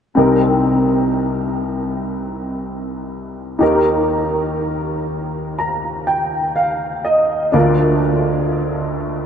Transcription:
0.15 3.57 C2 soft
0.15 3.57 C3 soft
0.15 3.56 C4 soft
0.15 3.57 D#4 soft
0.15 3.58 A#4 soft
3.59 7.50 D#2 soft
3.59 7.50 D#3 soft
3.59 7.49 D#4 soft
3.59 7.50 G4 soft
3.59 7.51 A#4 soft
5.59 6.04 A#5 soft
6.07 6.53 G5 soft
6.56 7.02 F5 soft
7.05 7.51 D#5 soft
7.52 9.26 D2 soft
7.52 9.26 D3 soft
7.52 9.26 D4 soft
7.52 9.26 F4 soft
7.52 9.26 A#4 medium
7.52 8.00 D5 soft

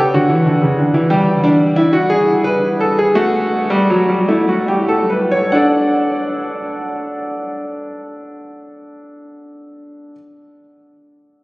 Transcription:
0.00 0.13 G4 medium
0.14 0.29 D3 medium
0.14 1.07 F#4 medium
0.29 0.45 E3 medium
0.46 0.61 D3 medium
0.62 0.78 C#3 medium
0.79 0.94 D3 medium
0.94 1.10 E3 medium
1.10 3.10 G3 medium
1.10 1.30 G4 medium
1.44 1.64 D4 loud
1.76 1.92 E4 medium
1.93 2.09 F#4 medium
2.10 2.31 G#4 loud
2.44 2.66 B4 medium
2.80 2.97 A4 medium
2.99 3.15 G#4 medium
3.15 3.69 A3 loud
3.15 4.24 F#4 medium
3.70 3.88 G3 medium
3.90 4.08 F#3 medium
4.09 4.27 G3 medium
4.29 5.49 A3 medium
4.29 4.47 E4 medium
4.49 4.67 F#4 medium
4.68 4.88 G4 medium
4.89 5.08 A4 medium
5.10 5.30 B4 medium
5.32 5.52 C#5 medium
5.52 10.11 D4 medium
5.52 10.14 A4 medium
5.52 10.14 D5 medium
5.52 10.11 F#5 medium

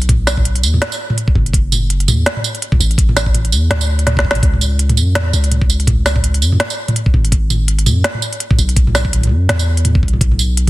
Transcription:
0.00 0.65 B1 medium
0.00 closed hi-hat soft
0.09 kick loud
0.09 closed hi-hat medium
0.09 mid tom medium
0.27 snare medium
0.27 tambourine medium
0.37 kick medium
0.37 mid tom medium
0.45 closed hi-hat medium
0.56 closed hi-hat soft
0.63 0.80 E2 loud
0.63 tambourine medium
0.74 mid tom medium
0.82 snare loud
0.82 closed hi-hat medium
0.92 tambourine medium
1.10 mid tom medium
1.18 closed hi-hat medium
1.28 kick loud
1.35 2.09 F#1 loud
1.35 kick medium
1.35 mid tom medium
1.46 closed hi-hat soft
1.53 kick loud
1.53 closed hi-hat medium
1.72 mid tom medium
1.72 tambourine medium
1.90 closed hi-hat medium
2.00 closed hi-hat soft
2.08 2.25 E2 loud
2.08 mid tom medium
2.08 tambourine medium
2.26 snare loud
2.26 closed hi-hat medium
2.37 mid tom medium
2.44 tambourine medium
2.55 closed hi-hat soft
2.62 closed hi-hat medium
2.72 kick loud
2.72 mid tom medium
2.80 3.54 A1 medium
2.80 tambourine medium
2.91 closed hi-hat soft
2.98 kick loud
2.98 closed hi-hat medium
3.09 mid tom medium
3.17 snare medium
3.17 tambourine medium
3.26 kick medium
3.34 closed hi-hat medium
3.34 mid tom medium
3.45 closed hi-hat soft
3.52 3.69 E2 loud
3.52 tambourine medium
3.70 4.26 D2 medium
3.70 snare loud
3.70 closed hi-hat medium
3.70 mid tom medium
3.81 tambourine medium
3.99 closed hi-hat soft
4.07 snare medium
4.07 closed hi-hat medium
4.07 mid tom medium
4.17 kick loud
4.17 snare medium
4.25 4.42 A1 medium
4.25 kick medium
4.31 snare medium
4.35 closed hi-hat soft
4.35 mid tom medium
4.43 4.99 C#2 loud
4.43 kick loud
4.43 closed hi-hat medium
4.53 mid tom medium
4.61 tambourine medium
4.79 closed hi-hat medium
4.89 closed hi-hat soft
4.89 mid tom medium
4.97 5.17 F#2 loud
4.97 tambourine medium
5.15 5.32 E2 loud
5.15 snare loud
5.15 closed hi-hat medium
5.15 mid tom medium
5.33 6.43 C#2 medium
5.33 tambourine medium
5.44 closed hi-hat soft
5.51 closed hi-hat medium
5.51 mid tom medium
5.62 kick loud
5.70 tambourine medium
5.80 closed hi-hat soft
5.87 kick loud
5.87 closed hi-hat medium
5.87 mid tom medium
6.06 snare medium
6.06 tambourine medium
6.16 kick medium
6.16 mid tom medium
6.24 closed hi-hat medium
6.34 closed hi-hat soft
6.42 6.58 F#2 loud
6.42 tambourine medium
6.52 mid tom medium
6.60 snare loud
6.60 closed hi-hat medium
6.70 tambourine medium
6.88 closed hi-hat soft
6.88 mid tom medium
6.96 closed hi-hat medium
7.06 kick loud
7.14 7.88 G#1 loud
7.14 kick medium
7.14 mid tom medium
7.25 closed hi-hat soft
7.32 kick loud
7.32 closed hi-hat medium
7.50 mid tom medium
7.50 tambourine medium
7.68 closed hi-hat medium
7.79 closed hi-hat soft
7.86 8.03 F#2 loud
7.86 mid tom medium
7.86 tambourine medium
8.04 snare loud
8.04 closed hi-hat medium
8.14 mid tom medium
8.22 tambourine medium
8.33 closed hi-hat soft
8.40 closed hi-hat medium
8.50 kick loud
8.50 mid tom soft
8.52 mid tom soft
8.56 9.32 B1 medium
8.56 mid tom soft
8.59 mid tom soft
8.59 tambourine medium
8.62 mid tom soft
8.64 mid tom soft
8.69 closed hi-hat soft
8.76 kick loud
8.76 closed hi-hat medium
8.87 mid tom medium
8.95 snare medium
8.95 tambourine medium
9.05 kick medium
9.13 closed hi-hat medium
9.13 mid tom soft
9.16 mid tom soft
9.18 mid tom soft
9.21 closed hi-hat soft
9.21 mid tom soft
9.23 mid tom soft
9.25 mid tom soft
9.27 mid tom soft
9.29 9.48 F#2 loud
9.29 mid tom soft
9.49 10.04 E2 medium
9.49 snare loud
9.49 closed hi-hat medium
9.49 mid tom medium
9.59 tambourine medium
9.77 closed hi-hat soft
9.85 closed hi-hat medium
9.85 mid tom medium
9.95 kick loud
10.03 10.20 B1 medium
10.03 kick medium
10.08 closed hi-hat soft
10.13 mid tom soft
10.21 10.69 B1 loud
10.21 kick loud
10.21 closed hi-hat medium
10.31 mid tom medium
10.39 tambourine medium
10.57 closed hi-hat medium

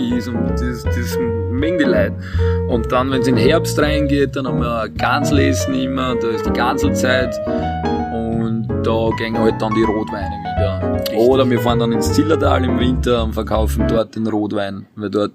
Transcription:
0.09 0.45 F#2 medium
0.09 0.45 B4 medium
0.34 0.46 F3 medium
0.34 0.46 G#3 medium
0.34 0.46 B3 medium
0.34 0.46 C#4 medium
0.46 0.69 C#2 medium
0.46 0.83 A4 medium
0.72 muted upright bass stroke soft
0.85 1.21 F2 medium
0.85 1.09 B4 medium
1.11 1.57 A#4 medium
1.22 1.57 F#2 medium
1.58 1.95 G#2 medium
1.62 1.85 C#5 medium
1.83 1.95 F3 medium
1.83 1.95 G#3 medium
1.83 1.95 A#3 medium
1.83 1.95 C#4 medium
1.96 2.33 F#2 medium
2.33 2.70 F2 medium
2.39 2.71 A#4 medium
2.70 2.83 C#2 medium
2.70 3.08 A4 medium
2.83 2.96 A#1 medium
2.97 3.08 F#1 medium
3.08 3.45 B1 medium
3.13 3.35 A#4 medium
3.33 3.45 F3 medium
3.33 3.45 G#3 medium
3.33 3.45 A#3 medium
3.33 3.45 C#4 medium
3.33 3.82 A#4 medium
3.46 3.83 A#1 medium
3.83 4.20 C#2 medium
3.83 4.00 C#5 medium
4.21 4.57 B1 medium
4.46 4.57 D#3 medium
4.46 4.58 F#3 medium
4.46 4.57 A#3 medium
4.46 4.58 C#4 medium
4.58 4.94 D#2 medium
4.96 5.32 A#2 medium
4.96 5.22 F#5 medium
5.22 5.33 D#3 medium
5.22 5.33 F#3 medium
5.22 5.33 A#3 medium
5.22 5.33 D#4 medium
5.22 5.33 E5 medium
5.33 5.69 F#2 medium
5.33 5.59 D#5 medium
5.60 5.71 D5 medium
5.71 6.07 E2 medium
5.71 5.96 C#5 medium
5.98 6.09 C5 medium
6.07 6.44 G#2 medium
6.07 6.33 A#4 medium
6.34 6.46 A4 medium
6.45 6.82 D#2 medium
6.45 6.67 G3 medium
6.45 6.68 A#3 medium
6.45 6.68 C#4 medium
6.45 6.68 D#4 medium
6.45 6.71 G4 medium
6.73 6.84 A#4 medium
6.82 7.19 G2 medium
6.82 7.06 G3 soft
6.82 7.05 A#3 soft
6.82 7.06 C#4 soft
6.82 7.06 D#4 medium
6.87 7.09 C#5 medium
7.11 7.22 E5 loud
7.20 7.43 G#2 medium
7.25 7.47 D#5 medium
7.46 7.57 A#3 medium
7.46 7.57 B3 medium
7.46 7.57 D#4 medium
7.46 7.57 F#4 medium
7.46 7.59 E5 medium
7.46 muted upright bass stroke soft
7.58 7.94 E2 medium
7.63 7.84 F#5 medium
7.83 7.94 A#3 medium
7.83 7.94 B3 medium
7.83 7.94 D#4 medium
7.83 7.94 G#4 medium
7.83 7.96 G#5 loud
7.95 8.31 D#2 medium
7.99 8.68 F#5 medium
8.32 8.68 B1 medium
8.69 9.05 F#1 medium
8.69 8.92 A3 medium
8.69 8.92 C#4 medium
8.69 8.92 E4 medium
8.69 8.92 G#4 medium
9.07 9.43 G#1 medium
9.11 9.33 B5 medium
9.33 9.44 A3 medium
9.33 9.44 C#4 medium
9.33 9.44 D#4 medium
9.33 9.44 B4 medium
9.33 9.46 G#5 medium
9.45 9.81 B1 medium
9.50 9.71 A5 medium
9.71 9.82 C#6 loud
9.82 10.18 D#2 medium
9.82 10.07 B5 loud
10.09 10.20 A5 medium
10.20 10.55 E2 medium
10.20 10.45 G#5 medium
10.45 10.57 F#5 medium
10.56 10.92 F#2 medium
10.56 10.81 E5 medium
10.81 10.93 B3 medium
10.81 10.93 C#4 medium
10.81 10.93 F#4 medium
10.81 10.93 G#4 medium
10.81 10.93 D#5 medium
10.93 11.30 G#2 medium
10.93 11.18 C#5 medium
11.20 11.31 E4 medium
11.31 11.67 A#2 medium
11.31 11.56 G#4 medium
11.57 11.68 B4 loud
11.69 11.91 C3 medium
11.69 11.93 A#4 medium
11.93 12.04 A#3 medium
11.93 12.05 D4 medium
11.93 12.05 D#4 medium
11.93 12.05 G4 medium
11.93 muted upright bass stroke soft
12.05 12.41 G2 medium
12.05 12.31 A4 medium
12.32 12.43 G#4 medium
12.43 12.79 F2 medium
12.43 12.79 G4 medium
12.68 12.79 A3 medium
12.68 12.79 C4 medium
12.68 12.79 D#4 medium
12.68 12.79 F4 medium
12.80 12.92 D#2 medium
12.92 13.04 C2 medium
13.05 13.16 A1 medium
13.18 13.53 D2 medium
13.55 13.91 C#2 medium
13.79 13.98 A3 medium
13.79 13.98 B3 medium
13.79 13.98 D4 medium
13.79 13.98 E4 medium
13.93 13.98 B1 medium

